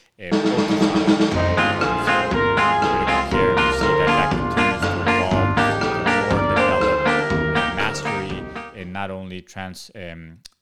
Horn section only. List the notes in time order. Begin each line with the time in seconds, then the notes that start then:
1.33 C4 D#4
1.59 D4 F4
1.83 F4 G#4
2.11 G#4 C5
2.33 F4 A#4
2.59 F4 G#4
3.08 F4 G#4
3.33 F4 A#4
3.59 G4 A#4
3.81 F4 A#4
4.08 F4 G#4
4.31 D4 F4
5.32 D4 F4
5.58 D#4 G4
6.08 G4 A#4
6.30 A#4 D5
6.57 G#4 C5
7.07 G4 A#4
8.06 G4 A#4
8.30 D#4 G4